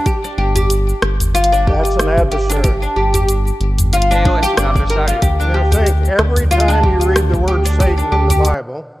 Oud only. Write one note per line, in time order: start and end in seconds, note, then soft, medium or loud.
0.06 0.16 G4 medium
0.24 0.38 D4 medium
0.38 0.54 G4 medium
0.56 0.69 G4 medium
1.35 1.51 F4 loud
1.52 1.66 D4 loud
1.67 2.30 G4 medium
2.31 2.48 G4 medium
2.49 2.63 D4 medium
2.64 2.74 G4 medium
2.82 2.96 D4 medium
2.96 3.12 G4 medium
3.14 3.28 G4 medium
3.93 4.09 F4 loud
4.11 4.24 D4 loud
4.25 4.41 D4 medium
4.43 4.56 G4 loud
4.58 4.74 D5 medium
4.75 4.88 D5 medium
4.90 5.06 A#4 medium
5.08 5.21 F4 medium
5.22 5.32 G4 medium
5.40 5.54 D4 medium
5.54 5.70 G4 medium
5.72 5.86 G4 medium
6.51 6.67 F4 loud
6.68 6.82 D4 medium
6.83 7.46 G4 medium
7.48 7.64 G4 medium
7.65 7.79 D4 medium
7.80 7.90 G4 medium
7.98 8.11 D4 medium
8.12 8.28 G4 medium
8.30 8.44 G4 medium